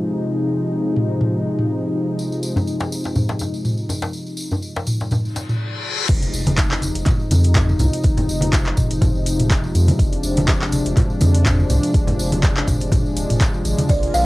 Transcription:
Already playing: C3 F3 G#3 D#4
0.96 mid tom
1.21 mid tom
1.59 mid tom
2.19 tambourine
2.32 tambourine
2.43 tambourine
2.56 tambourine, djembe tone, djembe bass
2.67 tambourine
2.80 tambourine, djembe slap
2.92 tambourine
3.04 tambourine, djembe slap
3.15 mid tom, tambourine, djembe bass
3.29 tambourine, djembe slap
3.39 tambourine, djembe tone
3.54 tambourine
3.65 mid tom, tambourine
3.77 tambourine
3.89 tambourine, djembe tone
4.02 tambourine, djembe slap
4.13 tambourine
4.27 tambourine
4.37 tambourine
4.51 tambourine, djembe tone, djembe bass
4.62 tambourine
4.76 tambourine, djembe slap
4.87 mid tom, tambourine
5.00 tambourine, djembe slap
5.11 mid tom, tambourine, reverse cymbal, djembe tone
5.25 tambourine
5.36 tambourine, djembe slap
5.49 mid tom, tambourine
6.09 F1 C3 F3 G#3 D#4, kick, closed hi-hat, tambourine, crash, impact
6.22 closed hi-hat, tambourine
6.33 F1, tambourine
6.46 closed hi-hat, tambourine, high conga
6.58 kick, clap, closed hi-hat, tambourine
6.71 clap, tambourine
6.82 F1, closed hi-hat, tambourine, high conga
6.95 F1, closed hi-hat, tambourine
7.06 kick, clap, closed hi-hat, mid tom, tambourine, low conga
7.20 tambourine
7.31 F2, closed hi-hat, tambourine, high conga
7.44 closed hi-hat, tambourine
7.55 kick, clap, closed hi-hat, mid tom, tambourine
7.69 tambourine, high conga
7.79 C2, closed hi-hat, tambourine, low conga
7.93 closed hi-hat, tambourine
8.03 F1, kick, closed hi-hat, tambourine
8.17 closed hi-hat, tambourine, high conga, low conga
8.28 F1, tambourine
8.41 closed hi-hat, tambourine, high conga
8.53 kick, clap, closed hi-hat, tambourine
8.65 clap, tambourine
8.77 F1, kick, closed hi-hat, mid tom, tambourine
8.91 F1, closed hi-hat, tambourine
9.02 kick, closed hi-hat, mid tom, tambourine, low conga
9.15 F1, tambourine
9.26 closed hi-hat, tambourine
9.39 closed hi-hat, mid tom, tambourine
9.50 kick, clap, closed hi-hat, tambourine
9.64 tambourine
9.75 F2, closed hi-hat, tambourine
9.88 closed hi-hat, tambourine, high conga
9.99 F1 D4, kick, closed hi-hat, tambourine
10.12 closed hi-hat, tambourine
10.23 F1, tambourine
10.37 closed hi-hat, tambourine, high conga
10.48 kick, clap, closed hi-hat, tambourine
10.62 clap, tambourine
10.72 F1, closed hi-hat, tambourine, high conga
10.86 F1, closed hi-hat, tambourine
10.97 kick, clap, closed hi-hat, mid tom, tambourine, low conga
11.10 tambourine
11.21 F2, closed hi-hat, tambourine, high conga
11.35 closed hi-hat, tambourine
11.46 kick, clap, closed hi-hat, mid tom, tambourine
11.59 tambourine, high conga
11.70 C2, closed hi-hat, tambourine, low conga
11.83 closed hi-hat, tambourine
11.94 F1, kick, closed hi-hat, tambourine
12.07 closed hi-hat, tambourine, high conga, low conga
12.19 F1, tambourine
12.32 closed hi-hat, tambourine, high conga
12.43 kick, clap, closed hi-hat, tambourine
12.57 clap, tambourine
12.67 F1, kick, closed hi-hat, mid tom, tambourine, high conga
12.80 F1, closed hi-hat, tambourine
12.92 kick, closed hi-hat, mid tom, tambourine, low conga
13.06 tambourine
13.16 D#1, closed hi-hat, tambourine
13.30 F1, closed hi-hat, mid tom, tambourine
13.41 kick, clap, closed hi-hat, tambourine
13.54 tambourine
13.65 G#1, closed hi-hat, tambourine
13.78 closed hi-hat, tambourine, high conga
13.89 A#1 D3 A#3 F4 D5, kick, closed hi-hat, tambourine
14.03 closed hi-hat, tambourine
14.14 A#1 F5, tambourine

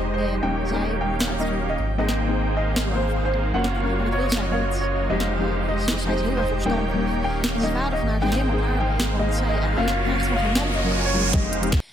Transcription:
Already playing: F1 F3 G#3 C4 D#4 G4 C5 D#5 G5, impact
0.14 C5
0.41 D#1 D#3 G3 A#3 C#4 D#4 G4 A#4 C#5 G5
0.70 G3 A#3 C#4 D#4
0.74 A#4
1.01 A#3 D#4 G4 C#5 F5 G5
1.20 snare
1.39 G3 A#3 C#4 D#4 A#4 D#5
1.69 D#5
1.79 G#1 C4
1.97 G3 A#3 C4 D#4 G#4 C5 D#5 G5
2.09 snare
2.27 A#3 C4 D#4 G#4
2.57 A#3 D#4 G#4 C5 D#5 F5
2.76 snare
2.95 A#3 C4 D#4 G#4 C5
3.25 C5
3.53 F#1 F#3 A#3 C#4 F4 F#4 A#4 C#5 F5 F#5
3.64 snare
3.82 F#3 A#3 C#4 F5
3.86 A#4
4.12 A#3 F4 F#4 C#5 D#5
4.32 snare
4.50 F#3 A#3 C#4 C#5 F5
4.54 A#4
4.81 C#5
5.09 F1 F3 G#3 C4 D#4 G4 C5 D#5 F5 G5
5.20 snare
5.38 F3 G#3 C4 D#4
5.42 G4
5.68 G#3 D#4 G4 C5 D#5
5.88 snare
6.05 F3 G#3 C4 D#4 G4 C5
6.37 C5
6.65 D#1 D#3 G3 A#3 C#4 D#4 G4 A#4 C#5 G5
6.94 G3 A#3 C#4 D#4
6.98 A#4
7.24 A#3 D#4 G4 C#5 F5 G5
7.44 snare
7.62 G3 A#3 C#4 D#4 A#4 D#5
7.93 D#5
8.02 G#1 C4
8.21 G3 A#3 C4 D#4 G#4 C5 G5, riser
8.32 snare
8.50 A#3 C4 D#4 G#4
8.80 A#3 D#4 G#4 C5 F5 G5
9.00 snare
9.18 A#3 C4 D#4 G#4 D#5
9.49 D#5
9.76 F#1 F#3 A#3 C#4 F4 F#4 A#4 C#5 F5
9.88 snare
10.05 F#3 A#3 C#4 A#4 F5
10.36 A#3 F4 F#4 C#5 D#5 F5
10.55 snare
10.75 D#5
10.84 F#3 A#3 C#4 F4 A#4
10.94 A#3 F4 F#4 C#5 G#5
11.05 C#5
11.13 F#3 A#3 C#4 F4 A#4
11.32 F1 F3 G#3 C4 D#4 G4 C5 D#5 F5 G5, kick, snare, closed hi-hat, riser
11.53 closed hi-hat
11.61 F3 G#3 C4 D#4 G4, closed hi-hat
11.72 kick, snare, closed hi-hat

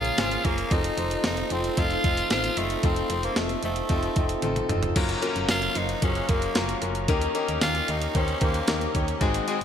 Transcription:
Already playing: A#1 A#2 C#3 G#3 A#3 C#4 F4 G#4 A#4
0.05 closed hi-hat
0.18 G#1 C#4 F4 G#4 C5, snare, closed hi-hat
0.31 closed hi-hat
0.44 F#1 A#3 C#4 F4 G#4 A#4, kick, closed hi-hat
0.58 closed hi-hat
0.71 F1 D#3 A3 C4 D#4 F4 A4, kick, closed hi-hat
0.84 closed hi-hat
0.97 F1 C4 D#4 F4 C5, closed hi-hat
1.11 closed hi-hat
1.24 F1 C4 D#4 F4 A4, snare, closed hi-hat
1.37 closed hi-hat
1.50 F1 C4 D#4 F4 A4, closed hi-hat
1.64 closed hi-hat
1.77 F1 C4 D#4 F4 A4, kick, closed hi-hat
1.90 closed hi-hat
2.04 F1 C4 D#4 F4 A4, kick, closed hi-hat
2.17 closed hi-hat
2.30 A1 C4 D#4 F4 C5, snare, closed hi-hat
2.44 closed hi-hat
2.57 F#1 A3 C4 D#4 F4 A4, closed hi-hat
2.70 closed hi-hat
2.83 F1 C4 D#4 F4 A4, kick, closed hi-hat
2.96 closed hi-hat
3.10 F1 C4 D#4 F4 C5, closed hi-hat
3.23 A#3, closed hi-hat
3.36 F1 A3 C4 D#4 F4 A4, snare, closed hi-hat
3.49 closed hi-hat
3.63 F1 A3 C4 D#4 F4 C5, closed hi-hat
3.76 closed hi-hat
3.89 F1 C4 D#4 F4 A4, kick, closed hi-hat
4.03 closed hi-hat
4.16 F1 C4 D#4 F4 A4, kick, closed hi-hat
4.29 closed hi-hat
4.42 A1 C4 D#4 F4 A4, closed hi-hat, high tom
4.56 closed hi-hat, mid tom
4.69 F1 C4 D#4 F4 A4, closed hi-hat, mid tom
4.83 closed hi-hat, floor tom
4.96 F#1 F#2 C#3 F#3 A#3 C#4 F4 F#4 A#4 F5 F#5 C#6, kick, closed hi-hat, crash
5.09 closed hi-hat
5.22 C#3 F#3 A#3 C#4 F4 F#4 A#4, closed hi-hat
5.36 F#1, closed hi-hat
5.48 F#1 A#3 C#4 F4 F#4 A#4, snare, closed hi-hat, tambourine
5.62 closed hi-hat
5.75 F#1 A#3 C#4 D#4 F4 F#4 C5, closed hi-hat
5.89 closed hi-hat
6.01 F#1 F#2 C#3 A#3 C#4 F4 F#4 G#4, kick, closed hi-hat
6.06 F#3
6.15 closed hi-hat
6.28 F#1 A#3 C#4 F4 F#4 A#4, kick, closed hi-hat
6.42 closed hi-hat
6.55 F#1 A#3 C#4 F4 F#4 A#4, snare, closed hi-hat, tambourine
6.69 closed hi-hat
6.81 F#1 A#3 C#4 F4 F#4 A#4, closed hi-hat
6.95 closed hi-hat
7.08 D#2 D#3 A#3 C#4 D#4 G4 A#4 D#5 G5 C#6, kick, closed hi-hat
7.21 closed hi-hat
7.34 A#3 C#4 D#4 G4 A#4, closed hi-hat
7.48 D#2, closed hi-hat
7.61 D#2 A#3 C#4 D#4 F4 G4 A#4, snare, closed hi-hat, tambourine
7.75 closed hi-hat
7.88 D#2 A#3 C#4 D#4 G4 A#4, closed hi-hat
8.02 closed hi-hat
8.14 D#2 D#3 A#3 C#4 D#4 G4 C5, kick, closed hi-hat
8.19 D#4
8.28 closed hi-hat
8.41 D#2 A#3 C#4 D#4 G4 C5, kick, closed hi-hat
8.54 closed hi-hat
8.67 D#2 A#3 C#4 D#4 G4 A#4, snare, closed hi-hat, tambourine
8.81 closed hi-hat
8.94 D#2 A#3 C#4 D#4 G4 C#5, kick, closed hi-hat
9.08 closed hi-hat
9.21 G#1 G#2 D#3 G#3 C4 D#4 F#4 G#4 F#5 C6, kick, closed hi-hat
9.34 closed hi-hat
9.47 D#3 G#3 C4 D#4 F#4 G#4, closed hi-hat
9.61 G#1, closed hi-hat

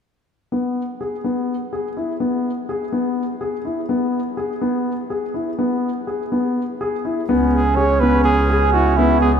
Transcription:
0.52 B3
1.01 G#4
1.24 B3
1.73 G#4
1.97 E4
2.20 B3
2.69 G#4
2.92 B3
3.41 G#4
3.65 E4
3.89 B3
4.37 G#4
4.61 B3
5.10 G#4
5.34 E4
5.59 B3
6.07 G#4
6.32 B3
6.81 G#4
7.05 E4
7.29 C#2 B3 C#4
7.53 G#4
7.76 G#4 C#5
8.00 B3 B4
8.24 G#4
8.50 G#4
8.72 E4 F#4
8.97 B3 E4
9.21 B3 G#4

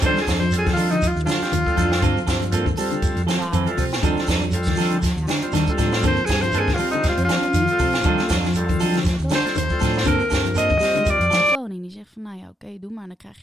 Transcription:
0.01 F2 D#3 G3 C4 D4 D#4 F4 A4, kick, closed hi-hat, shekere
0.06 C5
0.16 snare, shekere
0.21 G#4
0.27 F2 D4 D#4 A4, kick, snare, closed hi-hat, shekere
0.40 F3 C5, shekere
0.51 G3 C4 F4 A4, closed hi-hat, shekere
0.59 G#4
0.66 D#3, kick, snare, closed hi-hat, shekere
0.73 F3 D#4 F4 A4, shekere
0.78 D4, open hi-hat
0.91 D3 D#4, closed hi-hat, shekere
1.02 kick, closed hi-hat, shekere
1.07 F4
1.16 D#2, shekere
1.26 D3 G3 D4 F4 A4, muted clean electric guitar stroke, snare, closed hi-hat, shekere
1.41 G3 C4 F4 G4, muted fingered electric bass stroke, snare, closed hi-hat, shekere
1.52 D#2 D#3, closed hi-hat, shekere
1.66 G3 C4 F4 A4, kick, shekere
1.76 F2 F3 D4 D#4 A4, kick, closed hi-hat, shekere
1.92 snare, shekere
2.02 G2 D3 C4 F4 A4, muted clean electric guitar stroke, kick, closed hi-hat, shekere
2.17 shekere
2.27 G2 C4 F4 A4, kick, snare, closed hi-hat, shekere
2.41 F3, closed hi-hat, shekere
2.52 G3 A#3 C4 F4 A4, closed hi-hat, shekere
2.66 D#3, kick, shekere
2.77 G3 C4 F4 A4, open hi-hat, shekere
2.91 D3, closed hi-hat, shekere
3.02 kick, closed hi-hat, shekere
3.16 F2, closed hi-hat, shekere
3.27 F3 G3 C4 F4 A4, snare, closed hi-hat, shekere
3.41 muted fingered electric bass stroke, closed hi-hat, shekere
3.52 F2 D#3 C4 F4 A4, muted clean electric guitar stroke, closed hi-hat, shekere
3.67 G3 C4 F4 A4, closed hi-hat, shekere
3.78 C3 F3 C4 F4, kick, open hi-hat, shekere
3.92 snare, closed hi-hat, shekere
4.03 F2 D#3 G3 C4 D4 D#4 F4 A4, kick, closed hi-hat, shekere
4.17 snare, shekere
4.27 F2 D4 D#4 A4, kick, snare, closed hi-hat, shekere
4.41 F3, shekere
4.51 G3 C4 F4 A4, closed hi-hat, shekere
4.65 D#3, kick, snare, closed hi-hat, shekere
4.76 F3 D4 D#4 A4, open hi-hat, shekere
4.80 snare
4.91 D3, closed hi-hat, shekere
5.02 kick, snare, closed hi-hat, shekere
5.16 D#2, shekere
5.27 D3 G3 D4 D#4, snare, closed hi-hat, shekere
5.42 G3 C4 F4 C5, muted fingered electric bass stroke, closed hi-hat, shekere
5.52 D#2 D#3 G3 D4 D#4 A4, snare, closed hi-hat, shekere
5.67 G3 C4 F4 A4, kick, shekere
5.78 A2 F3 D4 D#4 A4, kick, snare, closed hi-hat, shekere
5.92 snare, shekere
6.03 G2 D3 A#3 C4 F4 A4, kick, closed hi-hat, shekere
6.07 C5
6.16 shekere
6.26 G2 F4 G#4 A4, kick, closed hi-hat, shekere
6.30 C4, snare
6.41 F3 C5, closed hi-hat, shekere
6.52 G3 A#3 C4 F4 A4, closed hi-hat, shekere
6.59 G#4
6.67 D#3, kick, snare, shekere
6.74 F4, shekere
6.79 G3 C4 F4 A4 C5, open hi-hat
6.91 D3 D#4, closed hi-hat, shekere
7.03 kick, snare, closed hi-hat, shekere
7.09 F4
7.17 F2, closed hi-hat, shekere
7.25 F3 F4 A4
7.29 G3 C4 F4, snare, closed hi-hat, shekere
7.42 muted fingered electric bass stroke, closed hi-hat, shekere
7.54 F2 D#3, closed hi-hat, shekere
7.67 F4, closed hi-hat, shekere
7.71 G3 C4 A4
7.79 C3 F3 C4 F4 A4, kick, open hi-hat, shekere
7.92 snare, closed hi-hat, shekere
8.03 F2 D#3 G3 D4 D#4 A4, kick, closed hi-hat, shekere
8.07 G3 C4 F4 A4
8.18 snare, shekere
8.29 F2 D4 D#4 A4, kick, snare, closed hi-hat, shekere
8.44 F3, snare, shekere
8.54 G3 C4 F4 A4, closed hi-hat, shekere
8.68 D#3, kick, closed hi-hat, shekere
8.80 F3 D4 D#4 A4, open hi-hat, shekere
8.93 D3, snare, closed hi-hat, shekere
9.04 kick, snare, closed hi-hat, shekere
9.19 D#2, shekere
9.29 D3 G3 D4 D#4 A4, snare, closed hi-hat, shekere
9.35 C5
9.44 G3 C4 F4 A4, muted fingered electric bass stroke, snare, closed hi-hat, shekere
9.55 D#2 D#3 C5, closed hi-hat, shekere
9.69 G3 C4 F4 A4, kick, shekere
9.80 A2 F3 D4 D#4 A4, kick, snare, closed hi-hat, shekere
9.94 snare, shekere
10.04 G2 D3 A#3 C4 F4 A4 A#4, kick, closed hi-hat, shekere
10.19 shekere
10.30 G2 C4 F4 A4, kick, snare, closed hi-hat, shekere
10.45 F3, closed hi-hat, shekere
10.55 G3 A#3 C4 F4 A4 A#4 D#5, closed hi-hat, shekere
10.69 D#3, kick, shekere
10.80 G3 C4 F4 A#4, snare, open hi-hat, shekere
10.95 D3, closed hi-hat, shekere
11.06 kick, closed hi-hat, shekere
11.10 D5
11.19 F2, closed hi-hat, shekere
11.30 F3 G3 F4 A4, muted clean electric guitar stroke, snare, closed hi-hat, shekere
11.44 muted fingered electric bass stroke, snare, closed hi-hat, shekere

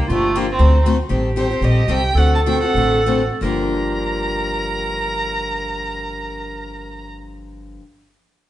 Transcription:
Already playing: A#3
0.08 G1 D3 F3 A3 A#3 D4 F4 G4
0.35 D3 F3 A#3 D4 G4
0.51 C4
0.59 D2 D3 A3 C4 D#4 F#4 A4
0.86 D3 A3 C4 F#4 A4
1.09 A1 D#3 G3 C4 G4 A4
1.36 D#3 G3 C4 G4 A4 C5
1.49 C4 G4 A4
1.61 A#1 D#3 G3 C4 G4 A4 D#5
1.88 C2 D#3 G3 C4 G4 A4 G5
2.15 D2 D3 A3 C4 F#4 A4 F#5
2.35 A5
2.46 D3 A3 C4 F#4 A4 G5
2.61 C4 F#4 A4 F#5
2.74 A1 D3 A3 C4 F#4 A4
3.06 D3 A3 C4 F#4 A4
3.41 G1 G2 D3 F3 A#3 D4 G4 A#4 A#5

